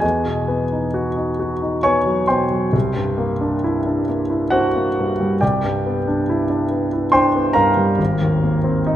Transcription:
0.00 2.71 E2 soft
0.00 1.79 G#4 soft
0.00 1.80 D#5 soft
0.00 1.82 G#5 medium
0.26 0.62 B2 soft
0.48 0.85 B3 soft
0.72 1.08 D#4 soft
0.94 1.30 F#4 soft
1.16 1.52 D#4 soft
1.39 1.75 F#4 soft
1.62 1.98 D#4 soft
1.83 2.21 B3 soft
1.83 2.26 C#5 medium
1.83 2.26 G#5 medium
1.83 2.29 C#6 medium
2.06 2.42 F#3 soft
2.27 2.65 B2 soft
2.27 4.04 C5 soft
2.27 4.04 G5 soft
2.27 4.07 C6 soft
2.51 2.74 F#3 soft
2.73 5.37 C2 soft
2.96 3.32 G2 soft
3.18 3.54 A#3 soft
3.41 3.77 D4 soft
3.64 3.99 E4 soft
3.86 4.21 D4 soft
4.09 4.44 A#3 soft
4.30 4.66 E4 soft
4.50 4.88 D4 soft
4.50 5.37 F#4 soft
4.50 5.37 C5 soft
4.50 5.41 F#5 medium
4.76 5.11 A#3 soft
4.99 5.34 G2 soft
5.20 5.42 G3 soft
5.41 7.95 C2 soft
5.41 7.11 G4 soft
5.41 7.11 D5 soft
5.41 7.11 G5 medium
5.64 5.99 G2 soft
5.86 6.20 B3 soft
6.08 6.42 D4 soft
6.29 6.64 E4 soft
6.50 6.85 D4 soft
6.71 7.06 B3 soft
6.93 7.28 E4 soft
7.12 7.48 D4 soft
7.12 7.53 C5 medium
7.12 7.53 G5 medium
7.12 7.55 C6 medium
7.36 7.69 B3 soft
7.53 7.90 G2 soft
7.53 8.96 A#4 medium
7.53 8.96 F5 soft
7.53 8.96 A#5 medium
7.77 7.98 G3 soft
7.99 8.96 G#1 soft
8.22 8.56 D#2 soft
8.44 8.78 A#3 soft
8.64 8.96 C4 soft
8.86 8.96 D#4 medium

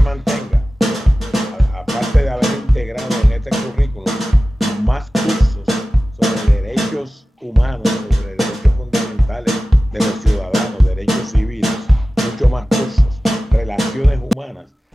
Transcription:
0.27 snare medium
0.53 kick medium
0.81 snare medium
0.93 snare medium
1.06 kick medium
1.20 snare soft
1.34 snare medium
1.60 kick medium
1.88 snare medium
2.01 snare medium
2.14 kick medium
2.42 snare medium
2.69 kick medium
2.97 snare soft
3.10 snare medium
3.23 kick medium
3.51 snare medium
3.78 kick medium
4.06 snare medium
4.19 snare medium
4.33 kick medium
4.61 snare medium
4.87 kick soft
5.15 snare medium
5.28 snare medium
5.41 kick medium
5.68 snare medium
5.94 kick medium
6.22 snare medium
6.35 snare soft
6.48 kick medium
6.77 snare medium
7.56 kick medium
7.85 snare medium
7.85 hi-hat pedal soft
8.11 kick medium
8.11 snare soft
8.39 snare medium
8.39 hi-hat pedal soft
8.53 snare soft
8.65 kick medium
8.93 snare medium
8.93 hi-hat pedal soft
9.19 kick medium
9.47 snare medium
9.47 hi-hat pedal soft
9.72 kick medium
10.00 snare medium
10.00 hi-hat pedal medium
10.26 kick medium
10.26 snare soft
10.54 snare medium
10.54 hi-hat pedal soft
10.80 kick medium
11.08 snare medium
11.08 hi-hat pedal soft
11.35 kick medium
11.63 snare medium
11.63 hi-hat pedal soft
11.89 kick medium
12.17 snare medium
12.17 hi-hat pedal soft
12.44 kick medium
12.71 snare medium
12.71 hi-hat pedal soft
12.98 kick medium
13.25 snare medium
13.25 hi-hat pedal soft
13.52 kick medium
13.78 snare medium
13.78 hi-hat pedal soft
14.04 kick medium

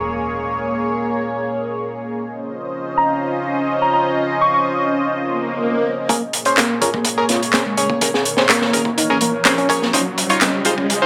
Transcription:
0.00 2.22 A#3 medium
0.00 2.22 G#4 medium
0.00 2.22 C#5 medium
0.00 impact medium
2.25 6.06 C#4 medium
2.25 6.06 F4 medium
2.25 6.06 C5 medium
2.25 6.06 D#5 medium
2.97 3.11 A#5 medium
3.82 3.89 A#5 medium
3.93 4.01 A#5 medium
4.41 4.49 C#6 medium
4.54 4.61 C#6 medium
5.13 swell medium
6.09 6.21 A#3 loud
6.09 9.90 A#3 medium
6.09 6.18 C#4 medium
6.09 8.00 G#4 medium
6.09 6.18 G#4 medium
6.09 6.18 A#4 medium
6.09 9.90 C#5 medium
6.09 kick loud
6.09 closed hi-hat medium
6.09 riser medium
6.33 closed hi-hat medium
6.45 6.58 C#4 loud
6.45 6.58 G#4 medium
6.45 6.58 C5 loud
6.45 closed hi-hat soft
6.57 6.80 A#3 loud
6.57 snare loud
6.57 clap loud
6.57 closed hi-hat medium
6.81 6.90 C#4 medium
6.81 6.88 F4 medium
6.81 6.90 G#4 medium
6.81 6.90 A#4 medium
6.81 kick medium
6.81 closed hi-hat medium
6.94 7.04 A#3 medium
6.94 kick medium
7.05 closed hi-hat medium
7.18 7.26 C#4 medium
7.18 7.26 G#4 medium
7.18 7.29 G#4 medium
7.18 7.26 A#4 loud
7.29 7.40 F4 medium
7.29 snare soft
7.29 closed hi-hat medium
7.43 closed hi-hat soft
7.53 7.65 A#3 medium
7.53 7.62 C#4 medium
7.53 7.62 G#4 medium
7.53 7.62 C5 loud
7.53 snare loud
7.53 clap loud
7.53 closed hi-hat medium
7.66 7.89 G#3 medium
7.77 7.99 C#4 medium
7.77 7.99 G#4 medium
7.77 7.99 C#5 medium
7.77 closed hi-hat medium
7.90 8.00 A#3 medium
7.90 kick medium
8.01 8.10 C#4 medium
8.01 8.10 G#4 medium
8.01 8.10 A#4 medium
8.01 9.92 A#4 medium
8.01 kick loud
8.01 closed hi-hat medium
8.14 8.25 G#4 medium
8.14 snare soft
8.25 closed hi-hat medium
8.37 8.50 C#4 loud
8.37 8.50 G#4 medium
8.37 8.50 C5 loud
8.37 snare medium
8.49 8.96 A#3 loud
8.49 snare loud
8.49 clap loud
8.49 closed hi-hat medium
8.62 snare medium
8.73 8.82 C#4 medium
8.73 8.82 G#4 medium
8.73 8.82 A#4 medium
8.73 kick medium
8.73 closed hi-hat medium
8.85 kick medium
8.98 9.08 D#4 medium
8.98 closed hi-hat medium
9.10 9.18 C#4 medium
9.10 9.18 G#4 medium
9.10 9.18 A#4 loud
9.21 9.32 A#3 medium
9.21 closed hi-hat medium
9.45 9.54 C#4 medium
9.45 9.57 C#4 medium
9.45 9.54 G#4 medium
9.45 9.54 C5 loud
9.45 snare medium
9.45 clap loud
9.45 closed hi-hat medium
9.58 9.68 C#4 medium
9.58 closed hi-hat soft
9.69 9.91 C#4 medium
9.69 9.91 G#4 medium
9.69 9.81 A#4 loud
9.69 9.91 C#5 loud
9.69 kick medium
9.69 closed hi-hat medium
9.82 9.92 A#3 medium
9.82 snare soft
9.93 10.05 C#4 loud
9.93 11.06 C#4 medium
9.93 10.02 D#4 medium
9.93 10.02 F4 medium
9.93 11.06 F4 medium
9.93 10.02 C5 medium
9.93 11.06 C5 medium
9.93 11.06 D#5 medium
9.93 kick loud
9.93 closed hi-hat medium
10.18 closed hi-hat medium
10.29 10.42 D#4 loud
10.29 10.42 F4 medium
10.29 10.42 C#5 loud
10.29 closed hi-hat soft
10.41 10.65 C#4 loud
10.41 snare loud
10.41 clap loud
10.41 closed hi-hat medium
10.65 10.74 D#4 medium
10.65 10.74 F4 medium
10.65 10.72 G#4 medium
10.65 10.74 C5 medium
10.65 kick medium
10.65 closed hi-hat medium
10.78 10.88 C#4 medium
10.78 kick medium
10.90 closed hi-hat medium
11.02 11.06 D#4 medium
11.02 11.06 F4 medium
11.02 11.06 C5 medium
11.02 11.06 C5 loud

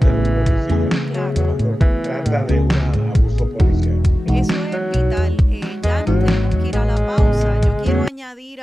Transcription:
0.01 0.56 A1 loud
0.01 0.64 C#3 medium
0.01 0.91 E3 loud
0.01 0.64 A3 medium
0.01 0.64 B3 medium
0.01 0.65 G#4 medium
0.01 kick loud
0.01 closed hi-hat medium
0.25 closed hi-hat soft
0.46 kick medium
0.46 closed hi-hat loud
0.69 0.83 E2 medium
0.69 2.43 C#3 medium
0.69 2.43 A3 medium
0.69 2.44 B3 medium
0.69 2.44 G#4 medium
0.69 closed hi-hat soft
0.91 snare loud
0.91 closed hi-hat medium
1.14 1.28 F#3 medium
1.14 closed hi-hat soft
1.36 1.50 E2 medium
1.36 1.51 F#3 medium
1.36 closed hi-hat loud
1.59 1.72 A2 medium
1.59 closed hi-hat soft
1.80 2.49 E3 loud
1.80 kick loud
1.80 closed hi-hat medium
2.04 closed hi-hat soft
2.26 2.40 A2 medium
2.26 closed hi-hat loud
2.47 2.95 C#2 medium
2.47 3.54 C#3 medium
2.47 3.54 A3 medium
2.47 3.55 B3 medium
2.47 3.56 G#4 medium
2.47 closed hi-hat soft
2.70 snare loud
2.70 closed hi-hat medium
2.94 3.07 A2 medium
2.94 closed hi-hat soft
3.15 3.44 A1 medium
3.15 kick loud
3.15 closed hi-hat loud
3.38 closed hi-hat soft
3.59 4.14 E1 loud
3.59 4.22 E3 medium
3.59 4.22 G#3 medium
3.59 4.22 D#4 medium
3.59 4.22 F#4 medium
3.59 kick loud
3.59 closed hi-hat medium
3.83 closed hi-hat soft
4.05 kick medium
4.05 closed hi-hat loud
4.26 4.41 B1 medium
4.26 6.00 E3 medium
4.26 6.01 G#3 medium
4.26 6.01 D#4 medium
4.26 6.02 F#4 medium
4.26 closed hi-hat soft
4.49 snare loud
4.49 closed hi-hat medium
4.72 5.26 F#3 loud
4.72 closed hi-hat soft
4.94 5.08 B1 medium
4.94 closed hi-hat loud
5.17 5.31 E2 medium
5.17 closed hi-hat soft
5.39 kick loud
5.39 closed hi-hat medium
5.62 snare soft
5.62 closed hi-hat soft
5.83 5.98 E2 medium
5.83 6.02 G#3 medium
5.83 closed hi-hat medium
6.06 6.53 G#1 medium
6.06 6.70 E3 medium
6.06 6.72 F#3 medium
6.06 6.70 G#3 medium
6.06 6.71 D#4 medium
6.06 6.71 F#4 medium
6.06 closed hi-hat soft
6.28 snare loud
6.28 closed hi-hat medium
6.51 6.65 E2 medium
6.51 closed hi-hat soft
6.73 7.02 A1 medium
6.73 7.81 G#3 loud
6.73 closed hi-hat loud
6.97 closed hi-hat soft
7.17 7.72 A1 loud
7.17 7.80 C#3 medium
7.17 7.80 G#3 medium
7.17 7.80 B3 medium
7.17 7.81 G#4 medium
7.17 kick loud
7.17 closed hi-hat medium
7.41 closed hi-hat soft
7.63 kick medium
7.63 closed hi-hat medium
7.84 7.99 E2 medium
7.84 8.08 C#3 medium
7.84 8.08 F#3 medium
7.84 8.08 A3 medium
7.84 8.08 B3 medium
7.84 8.08 G#4 medium
7.84 closed hi-hat soft

